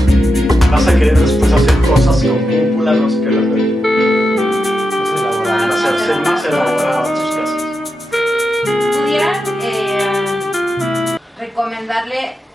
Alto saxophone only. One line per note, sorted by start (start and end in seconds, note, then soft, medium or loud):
3.84 4.39 A4 loud
4.38 4.64 G4 loud
4.65 4.89 G4 medium
4.92 5.47 G4 loud
5.45 6.25 F4 loud
6.25 6.37 F4 medium
6.52 7.07 D4 medium
7.06 7.86 D#4 medium
8.13 8.62 A#4 loud
8.66 9.16 G#4 loud
9.20 9.32 G#4 medium
9.47 10.49 G4 loud
10.54 10.82 F4 medium
10.81 11.17 E4 medium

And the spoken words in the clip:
vas a querer después hacer cosas con cúpulas, vas a querer hacer más elaboradas, vas a hacer más elaboradas tus casas. ¿Pudieran eh, recomendarle